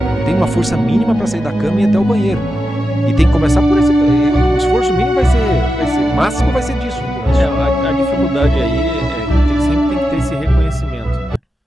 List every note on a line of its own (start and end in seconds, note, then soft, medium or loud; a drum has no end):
0.00 2.27 G#1 medium
0.00 0.26 B3 medium
0.00 1.11 F#4 medium
0.00 1.10 A#4 medium
0.00 1.10 C#5 medium
0.00 1.11 F#5 medium
0.27 1.14 A#3 medium
1.14 2.00 G#3 medium
1.14 1.83 G#4 soft
1.14 2.27 B4 soft
1.14 1.83 B4 soft
1.14 1.98 D#5 soft
1.14 1.98 G#5 soft
2.00 2.28 B3 medium
2.00 2.29 B3 soft
2.00 2.29 B4 soft
2.30 2.98 A1 soft
2.30 2.89 G3 soft
2.30 3.18 C#4 medium
2.30 3.18 C#4 soft
2.30 2.84 A4 soft
2.30 2.94 A4 soft
2.30 2.84 C#5 soft
2.30 3.18 C#5 soft
2.30 3.19 C#5 soft
2.30 2.94 E5 soft
3.17 3.26 B1 medium
3.17 4.32 D4 medium
3.17 3.45 D5 soft
3.17 4.35 D5 medium
3.17 7.21 F#5 soft
3.17 taiko medium
3.46 3.56 B1 soft
3.46 3.54 A4 soft
4.05 4.14 B1 soft
4.05 4.13 A4 soft
4.34 4.43 B1 medium
4.34 5.20 F#4 medium
4.34 5.22 F#4 medium
4.34 4.61 D5 medium
4.34 5.22 F#5 medium
4.34 taiko medium
4.93 5.02 B1 soft
4.93 5.01 F#4 soft
5.22 5.31 B1 medium
5.22 5.80 E4 medium
5.22 5.49 D5 soft
5.22 5.79 E5 medium
5.22 5.80 E5 medium
5.22 taiko medium
5.51 5.59 B1 soft
5.51 5.60 B4 soft
5.80 6.10 D4 medium
5.80 6.09 D5 medium
6.10 6.18 B1 soft
6.10 6.39 A3 soft
6.10 6.39 A3 medium
6.10 6.39 A4 soft
6.10 6.39 A4 medium
6.10 6.18 B4 soft
6.38 6.47 B1 medium
6.38 7.24 B3 soft
6.38 7.27 B3 medium
6.38 7.26 B4 medium
6.38 7.25 B4 soft
6.38 6.65 D5 medium
6.38 taiko medium
6.96 7.05 B1 soft
6.96 7.04 F#4 soft
7.25 7.34 B1 medium
7.25 8.43 C#4 medium
7.25 8.26 C#4 medium
7.25 7.53 A4 medium
7.25 8.40 C#5 medium
7.25 11.30 E5 soft
7.25 taiko medium
7.54 7.63 B1 soft
7.54 7.62 E4 soft
8.13 8.21 B1 soft
8.13 8.21 E4 soft
8.42 8.50 B1 medium
8.42 9.30 E4 medium
8.42 9.28 E4 medium
8.42 8.69 A4 medium
8.42 9.30 E5 medium
8.42 taiko medium
9.00 9.08 B1 soft
9.00 9.08 C#4 medium
9.28 9.38 B1 medium
9.28 9.88 D4 medium
9.28 9.87 D4 medium
9.28 9.56 G4 medium
9.28 9.88 D5 medium
9.28 9.87 D5 medium
9.28 taiko medium
9.58 9.67 B1 soft
9.58 9.66 E4 soft
9.87 10.17 C#4 medium
9.87 10.17 C#5 medium
10.17 10.25 B1 soft
10.17 10.25 E4 soft
10.46 10.54 B1 medium
10.46 10.73 G4 medium
10.46 taiko medium
11.04 11.13 B1 soft
11.04 11.12 B3 medium
11.32 11.36 F#5 medium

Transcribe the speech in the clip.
Não tem uma força mínima para sair da cama e ir até o banheiro. E tem que começar por esse. eh, O esforço mínimo vai ser. Vai ser o máximo vai ser disso no começo. É, a, a dificuldade aí é que tem- sempre tem que ter esse reconhecimento, né?